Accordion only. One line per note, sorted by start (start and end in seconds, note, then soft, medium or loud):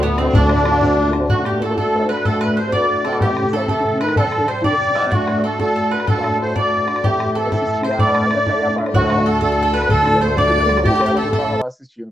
0.03 0.19 B3 medium
0.19 0.35 C4 loud
0.35 1.10 D4 loud
1.30 1.44 F#4 loud
1.45 1.60 G4 medium
1.61 1.75 A4 medium
1.77 2.07 A4 medium
2.09 2.26 B4 medium
2.25 2.42 A4 loud
2.42 2.58 B4 medium
2.57 2.72 C5 medium
2.74 3.18 D5 loud
3.20 3.50 G4 loud
3.53 3.67 A4 medium
3.69 3.98 A4 medium
4.00 4.15 B4 medium
4.17 4.49 A4 loud
4.48 4.63 C5 medium
4.65 5.14 D5 loud
5.13 5.42 F#4 medium
5.44 5.59 A4 medium
5.60 5.93 A4 loud
5.93 6.09 B4 medium
6.09 6.38 A4 loud
6.42 6.56 C5 medium
6.57 7.06 D5 medium
7.04 7.36 G4 medium
7.37 7.51 A4 medium
7.53 7.82 A4 medium
7.84 8.00 C5 medium
8.00 8.75 D5 loud
8.95 9.27 F#4 loud
9.26 9.41 A4 medium
9.42 9.72 A4 loud
9.75 9.91 B4 medium
9.91 10.23 A4 loud
10.22 10.38 C5 medium
10.37 10.87 D5 loud
10.85 11.15 G4 loud
11.17 11.30 A4 medium
11.32 11.62 A4 medium